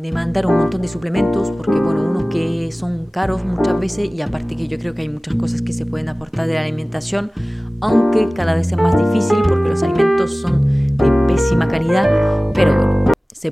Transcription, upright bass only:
0.12 A#1
1.15 A#1
2.19 A#1
3.23 A#1
4.26 A#1
5.30 A#1
6.33 A#1
7.37 A#1
7.88 D#2
8.40 F2
8.92 G2
9.44 F2
9.95 D#2
10.47 C#2
10.99 C2
11.52 A#1
11.68 G1
11.85 D#1
12.03 G#1
12.55 G1
13.06 A#1

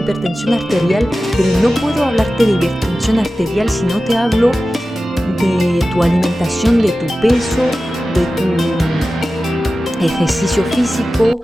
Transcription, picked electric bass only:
1.33 C2
1.54 E2
2.18 C2
2.83 G2
3.03 C2
3.68 C2
4.32 F2
4.53 A2
5.17 F2
5.81 C2
6.03 F2
6.66 F2
7.30 E2
7.51 E2
8.16 E2
8.80 G2
9.01 E2
9.65 E2
10.29 E2
10.51 E2
11.14 E2

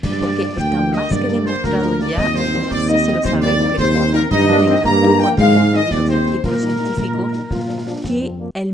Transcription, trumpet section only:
0.03 D5
0.57 G5
0.93 D#5
1.10 D5
1.46 C5
1.64 A#4
2.01 D5
2.18 D#5
2.36 C5
2.71 D5
2.88 D#5
3.24 C5
3.41 D5
3.77 C5
4.12 A#4
4.31 D#5
4.84 A#5
5.20 G5
5.38 F5
5.74 D#5
5.91 D5
6.09 C5
6.44 A#4

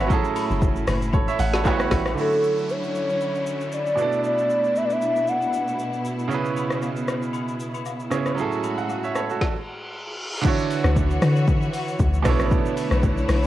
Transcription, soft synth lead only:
2.18 A4
2.70 C#5
3.74 D5
4.25 D5
4.77 E5
4.85 D5
4.92 E5
5.29 F#5

